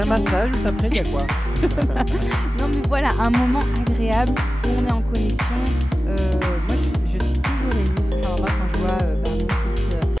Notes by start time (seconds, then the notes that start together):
Already playing: G#3 D#4 G4
0.02 F1, open hi-hat
0.16 G#3 D#4 G4, closed hi-hat
0.27 kick, clap, closed hi-hat
0.53 F1 G#3 D#4 G4, cross-stick, open hi-hat
0.68 closed hi-hat
0.79 kick, closed hi-hat
1.04 F1 G#3 D#4 F4, open hi-hat
1.19 closed hi-hat
1.30 kick, clap, closed hi-hat
1.45 A#3 F4 G4
1.56 G1, open hi-hat
1.71 closed hi-hat
1.81 A#3 F4 G4, kick, closed hi-hat
2.07 G1, open hi-hat
2.21 A#3 F4 G4, closed hi-hat
2.33 kick, clap, closed hi-hat
2.58 G1 A#3 F4 G4, open hi-hat
2.73 closed hi-hat
2.84 kick, closed hi-hat
3.09 G1 A#3 F4 G4, cross-stick, open hi-hat
3.24 closed hi-hat
3.35 kick, clap, closed hi-hat
3.50 A#3 C4 D4 G4
3.61 G#1, cross-stick, open hi-hat
3.76 closed hi-hat
3.86 A#3 C4 D4 G4, kick, closed hi-hat
4.12 G#1, open hi-hat
4.27 A#3 C4 D4 G4, closed hi-hat
4.38 kick, clap, closed hi-hat
4.63 G#1 A#3 C4 D4 G4, cross-stick, open hi-hat
4.78 closed hi-hat
4.89 kick, closed hi-hat
5.15 G#1 A#3 C4 D4 F4, open hi-hat
5.30 closed hi-hat
5.40 kick, clap, closed hi-hat
5.55 A#3 D4 D#4 F4
5.66 C2, open hi-hat
5.81 closed hi-hat
5.92 A#3 D4 D#4 F4, kick, closed hi-hat
6.18 C2, open hi-hat
6.32 A#3 D4 D#4 F4, closed hi-hat
6.43 kick, clap, closed hi-hat
6.68 C2 A#3 D4 D#4 F4, open hi-hat
6.83 closed hi-hat
6.94 kick, closed hi-hat
7.20 C2 A#3 D4 D#4 F4, cross-stick, open hi-hat
7.35 closed hi-hat
7.45 kick, clap, closed hi-hat
7.60 A#3 D4 D#4 F4
7.71 C2, cross-stick, open hi-hat
7.86 closed hi-hat
7.97 G#3 D#4 G4, kick, closed hi-hat
8.12 C5
8.23 F1 C5, open hi-hat
8.37 G#3 D#4 G4, closed hi-hat
8.48 kick, clap, closed hi-hat
8.74 F1 G#3 D#4 G4, cross-stick, open hi-hat
8.89 C5, closed hi-hat
9.00 kick, closed hi-hat
9.25 F1 G#3 D#4 F4 A#4, open hi-hat
9.40 closed hi-hat
9.51 kick, clap, closed hi-hat
9.65 A#3 F4 G4
9.76 G1, open hi-hat
9.91 closed hi-hat
10.02 A#3 F4 G4, kick, closed hi-hat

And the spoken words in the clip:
un massage, juste après, il y a quoi non, mais voilà, un moment agréable où on est en connexion. Euh, moi, je, je suis toujours émue, subhanallah, quand je vois euh, bah, mon fils, euh,